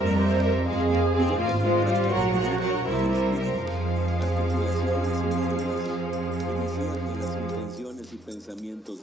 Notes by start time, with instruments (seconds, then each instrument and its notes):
Already playing: double bass section F2, cello section G3, viola section A#4, violin section A#4 C5 E5
0.18 violin section A#4 C5 E5, viola section C5
0.41 viola section A#4, violin section A#4 C5 E5
0.65 double bass section F2, cello section G#3, viola section G#4, violin section G#4 C5 F5
0.89 cello section A#3, violin section G#4 C5 F5
1.13 cello section C4, violin section G#4 C5 F5
1.37 double bass section G#1, cello section A#3, violin section F4 C5 F5, viola section F4
1.60 cello section G#3, violin section F4 C5 F5
1.85 cello section G3, violin section F4 C5 F5
2.09 double bass section A#1, cello section F#3, viola section F#4, violin section A#4 C#5 F#5
2.33 cello section F3, violin section A#4 C#5 F#5
2.59 cello section F#3, violin section A#4 C#5 F#5
2.84 double bass section C2, cello section G3, viola section E4, violin section A#4 C5 E5
3.10 violin section A#4 C5 E5
3.37 violin section A#4 C5 E5
3.63 double bass section F2, cello section F3, viola section G#4, violin section C5 F5